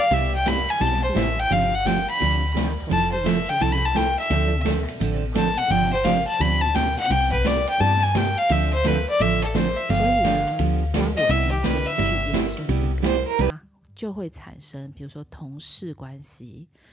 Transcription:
0.00 F5
0.10 C2 C3 G3 B3 E4 G4 E5, kick, ride
0.35 G5
0.46 C3 G3 B3 E4 G4 B5, kick, snare, hi-hat pedal, ride
0.69 G#5, ride
0.80 B1 C3 G3 B3 E4 G4 A5, kick, ride
1.04 C5
1.14 A1 C3 G3 B3 E4 G4 E5, kick, snare, hi-hat pedal, ride
1.39 G5
1.50 G1 C3 F3 C4 D4 G4 F5, kick, ride
1.74 F#5
1.85 C3 F3 C4 D4 G4 G5, kick, snare, hi-hat pedal, ride
2.09 B5, ride
2.19 D2 C3 F3 C4 D4 G4, kick, ride
2.54 C3 F3 C4 D4 G4, kick, snare, hi-hat pedal, ride
2.89 F1 F3 C4 E4 A4 A5, kick, ride
3.12 C5
3.24 F3 C4 E4 A4 E5, kick, snare, hi-hat pedal, ride
3.49 G5, ride
3.60 C2 F3 C4 E4 A4 A5, kick, ride
3.72 B5
3.85 A5
3.94 F3 C4 E4 A4 G5, kick, snare, hi-hat pedal, ride
4.19 E5
4.30 D2 D3 F3 C4 D4 A4, kick, ride
4.64 D3 F3 C4 D4 A4, kick, snare, hi-hat pedal, ride
4.88 ride
5.00 A1 D3 F3 C4 D4 A4, kick, ride
5.34 D3 F3 C4 D4 A4 A5, kick, snare, hi-hat pedal, ride
5.58 F#5, ride
5.70 G1 C3 F3 C4 D4 G4 G5, kick, ride
5.93 C5
6.04 C3 F3 C4 D4 G4 F5, kick, snare, hi-hat pedal, ride
6.27 A5
6.40 D2 C3 F3 C4 D4 G4 B5, kick, ride
6.61 A5
6.74 C3 F3 C4 D4 G4 G5, kick, snare, hi-hat pedal, ride
6.98 F#5, ride
7.10 C2 C3 G3 B3 E4 G4 G5, kick, ride
7.32 B4, kick
7.44 C3 G3 B3 E4 G4 D5, kick, snare, hi-hat pedal, ride
7.67 G5, ride
7.80 G2 C3 G3 B3 E4 G4 A5, kick
8.03 G#5
8.14 C3 G3 B3 E4 G4 G5, kick, snare, hi-hat pedal, ride
8.38 F5
8.49 D2 D3 F3 C4 D4 A4 E5, kick, ride
8.73 C5
8.84 D3 F3 C4 D4 A4 B4, kick, snare, hi-hat pedal, ride
9.09 D5
9.19 A1 D3 F3 C4 D4 A4 E5, kick, ride
9.42 A4, ride
9.54 D3 F3 C4 D4 A4 C5, kick, snare, hi-hat pedal
9.76 E5
9.89 G1 D3 F3 B3 D4 G4 F5, kick, ride
10.24 D3 F3 B3 D4 G4, kick, snare, hi-hat pedal, ride
10.47 ride
10.59 D2 D3 F3 B3 D4 G4, kick, ride
10.94 D3 F3 B3 D4 G4, kick, snare, hi-hat pedal, ride
11.17 D#5, snare, ride
11.29 C2 C3 G3 B3 E4 G4 E5, kick, ride
11.51 G4
11.63 C3 G3 B3 E4 G4 B4, kick, snare, hi-hat pedal, ride
11.86 E5
11.98 G1 C3 G3 B3 E4 G4, kick, ride
12.32 C3 G3 B3 E4 G4, kick, snare, hi-hat pedal, ride
12.57 ride
12.68 C2 C3 G3 B3 E4 G4, kick, ride
13.02 C3 G3 B3 E4 G4 C5, kick, snare, hi-hat pedal, ride
13.28 A#4
13.39 C2 C3 G3 B3 E4 G4 B4, kick, ride

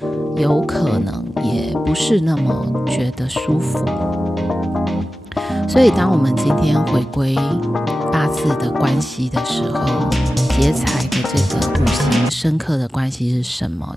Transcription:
Already playing: D#4 G4 D5
0.00 D#3 A#3 F4 G4 D5, shaker
0.13 shaker
0.26 shaker
0.36 D#3 A#3 F4 G4 D5, open hi-hat, shaker
0.49 D#4 G4 F5, shaker
0.63 shaker
0.74 D#4 G4 D5, shaker
0.86 D#3 A#3 D4 F4 G4, open hi-hat, shaker
1.00 muted clean electric guitar stroke, shaker
1.13 shaker
1.26 shaker
1.36 D#3 A#3 D#4 F4 G4 A#4 D5, open hi-hat, shaker
1.50 shaker
1.62 muted clean electric guitar stroke, shaker
1.75 D#3 A#3 D4 D#4 F4 G4 A#4, shaker
1.87 open hi-hat, shaker
1.99 D#3 A#3 D4 F4 G4, shaker
2.12 shaker
2.26 shaker
2.36 C3 G3 A#3 D#4 D5, open hi-hat, shaker
2.50 D#4 A#4 C5, shaker
2.62 shaker
2.74 D#4 A#4 C5, shaker
2.86 C3 G3 A#3 D4 D#4, open hi-hat, shaker
2.99 muted clean electric guitar stroke, shaker
3.13 shaker
3.26 shaker
3.36 D#4 A#4 C5, open hi-hat, shaker
3.49 C3 G3 A#3 D#4 D5, shaker
3.61 muted clean electric guitar stroke, shaker
3.75 D#4 A#4 C5, shaker
3.86 F2 G#3 C4 D#4 F4 G4 G#4, open hi-hat, shaker
3.99 F2 G#3 C4 D#4 G5, shaker
4.13 shaker
4.26 shaker
4.37 F2 G#3 C4 D#4 G5, open hi-hat, shaker
4.50 D#4 F4 A#4, shaker
4.63 shaker
4.75 D#4 F4 G#4, shaker
4.86 F2 G#3 C4 D#4 G4, open hi-hat, shaker
5.00 muted clean electric guitar stroke, shaker
5.13 shaker
5.26 shaker
5.37 D#4 F4 G#4, open hi-hat, shaker
5.50 F2 G#3 C4 D#4 G5, shaker
5.62 muted clean electric guitar stroke, shaker
5.75 D#4 F4 G#4, shaker
5.87 F2 G#3 C4 D#4 G4, open hi-hat, shaker
6.00 A#2 G#3 C4 D#4 F4, shaker
6.13 shaker
6.26 shaker
6.37 A#2 G#3 C4 D#4 F4, open hi-hat, shaker
6.50 A#3 D#4 G#4, shaker
6.63 shaker
6.75 A#3 D#4 G#4, shaker
6.87 A#2 G#3 C4 D#4 F4, open hi-hat, shaker
7.00 muted clean electric guitar stroke, shaker
7.13 shaker
7.26 shaker
7.37 A#3 D#4 G#4, open hi-hat, shaker
7.50 A#2 G#3 C4 D#4 F4, shaker
7.62 muted clean electric guitar stroke, shaker
7.75 A#3 D#4 G#4, shaker
7.86 D#3 A#3 D4 D#4 F4 G4, open hi-hat, shaker
8.00 D#3 A#3 F4 G4 D5, shaker
8.13 shaker
8.26 shaker
8.36 D#3 A#3 F4 G4 D5, open hi-hat, shaker
8.50 D4 D#4 G4, shaker
8.63 shaker
8.75 D4 D#4 G4, shaker
8.87 D#3 A#3 D4 F4 G4, open hi-hat, shaker
9.00 muted clean electric guitar stroke, shaker
9.13 shaker
9.26 shaker
9.36 D4 D#4 G4, open hi-hat, shaker
9.50 D#3 A#3 F4 G4 D5, shaker
9.61 muted clean electric guitar stroke, shaker
9.75 D4 D#4 G4, shaker
9.86 D#3 A#3 D4 F4 G4, open hi-hat, shaker
9.99 C3 G3 A#3 D4 D#4, shaker
10.11 C2 C4 D#4 A#4, snare, closed hi-hat, riser, shaker
10.26 shaker
10.36 C3 A#3 D#4 G4 D5, open hi-hat, shaker
10.50 C2 C4 D#4 A#4, snare, closed hi-hat, shaker
10.62 closed hi-hat, shaker
10.75 C3, shaker
10.86 A#3 D4 D#4 G4, snare, open hi-hat, shaker
10.99 F2, muted clean electric guitar stroke, closed hi-hat, shaker
11.11 muted clean electric guitar stroke, snare, closed hi-hat, shaker
11.24 C4 D#4 A#4, closed hi-hat, shaker
11.37 G2, open hi-hat, tambourine, shaker
11.50 A#3 D#4 G4 D5, closed hi-hat, tambourine, shaker
11.61 C4 D#4 G4, closed hi-hat, shaker
11.75 F1, cross-stick, shaker
11.86 G#3 C4 D#4 F4 G4 G#4, snare, open hi-hat, shaker
11.99 D3 G#3 C4 D#4 G5, cross-stick, closed hi-hat, shaker
12.12 snare, closed hi-hat, shaker
12.26 shaker

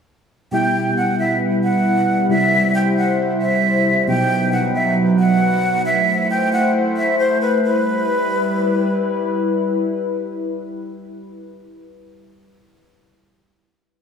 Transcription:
0.51 B2 G3 E4 B4 G5
0.97 F#5
1.19 E5
1.64 F#5
2.29 C3 G3 E4 C5 E5
2.75 G5
2.97 F#5
3.41 E5
4.07 B2 F#3 D#4 B4 G5
4.52 F#5
4.75 E5
5.19 F#5
5.86 A3 E4 C5 E5
6.30 G5
6.53 F#5
6.97 E5
7.19 C5
7.41 B4
7.64 G3 E4 B4

